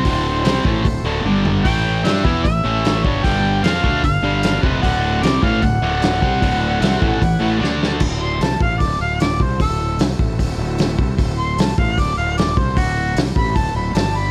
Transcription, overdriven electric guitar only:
X:1
M:4/4
L:1/8
Q:1/4=151
K:Dmix
V:1 name="Overdriven electric guitar" clef=bass
[D,,A,,D,]2 [C,G,C] [A,,E,A,] [D,,A,,] [D,,A,,D,] [G,,D,G,]2 | [A,,E,A,]2 [G,DG] [E,B,E] [A,,E,] [A,,E,A,]2 [G,,D,G,] | [G,,D,G,]2 [=F,C=F] [D,A,D] [G,,D,] [G,,D,G,]2 [=F,,C,F,] | [D,,A,,D,]2 [C,G,C] [A,,E,A,] [D,,A,,] [D,,A,,D,]2 [C,G,C] |
[D,,A,,D,]2 [C,G,C] [A,,E,A,] [A,,E,] [A,,E,A,] [D,A,D]2 | z8 | z8 | z8 |
z8 |]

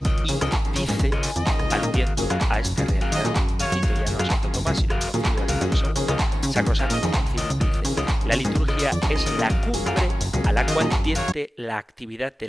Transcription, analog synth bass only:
X:1
M:4/4
L:1/16
Q:"Swing 16ths" 1/4=127
K:Db
V:1 name="Analog synth bass" clef=bass
D,, z D, D,, z2 D, A,, D,2 z F,, z D,, B,, B,, | G,, z G,,, G,, z2 G,,, D,, z2 E, B,, G,,2 z G,,- | G,, z G,,, G,, z2 G,,, D,, G,,,2 z B,, z2 D,, G,, | D,, z D, D,, z2 D, A,, z2 B,, F,, D,,2 z D,,- |
D,, z D, D,, z2 D, A,, D,2 z F,, z D,, B,, B,, | G,, z G,,, G,, z2 G,,, D,, z2 E, B,, G,,2 z G,, |]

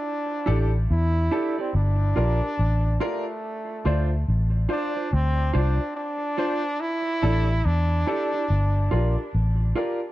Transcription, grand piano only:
X:1
M:4/4
L:1/16
Q:"Swing 16ths" 1/4=71
K:Dm
V:1 name="Grand piano"
z2 [DGA] z3 [DGA] z3 [FGB] [GB] z2 [FGB] z | z2 [DFc] z3 [DFc] z3 [DFc] [Fc] z2 [DFc] z | z2 [DGA] z3 [DGA] z3 [FGB] [GB] z2 [FGB] z |]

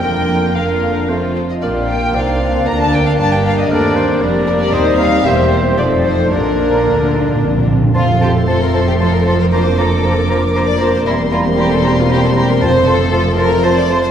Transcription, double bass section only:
X:1
M:3/4
L:1/8
Q:1/4=116
K:Bb
V:1 name="Double bass section" clef=bass
F,,,4- F,,, z | B,,,2 C,,2 D,,2 | G,,,2 E,,2 F,,,2 | E,,2 =E,,,2 F,,,2 |
B,,,2 D,,2 C,,2 | [K:F] F,,,6- | F,,,6 | E,,,6 |
F,,,6 |]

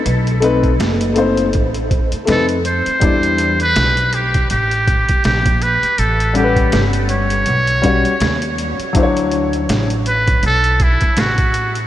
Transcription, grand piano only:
X:1
M:4/4
L:1/8
Q:"Swing 16ths" 1/4=81
K:Ephr
V:1 name="Grand piano"
z [A,C^DB] z [A,CDc] z2 [A,CDB] z | [G,DEd] z6 z | z [G,^CAB^f]3 z [G,C^F^c] z2 | [^F,DEc^c]3 z4 z |]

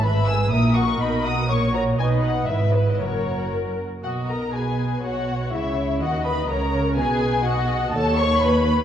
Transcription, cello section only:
X:1
M:2/4
L:1/8
Q:1/4=122
K:B
V:1 name="Cello section" clef=bass
G,,2 A,,2 | B,,2 A,,2 | B,,2 G,,2 | F,,3 z |
B,,4 | B,,2 C,2 | D,2 C,2 | B,,4 |
[K:Bmix] D,,4 |]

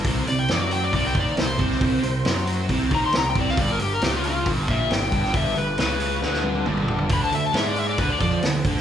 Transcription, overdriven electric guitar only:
X:1
M:4/4
L:1/8
Q:1/4=136
K:C
V:1 name="Overdriven electric guitar" clef=bass
C, C, ^F,2 C, _E, C, C, | C, C, ^F,2 C, _E, C, C, | G,, G,, ^C,2 G,, _B,, G,, G,, | G,, G,, ^C,2 D,2 G,,2 |
D, D, _A,2 D, F, D, D, |]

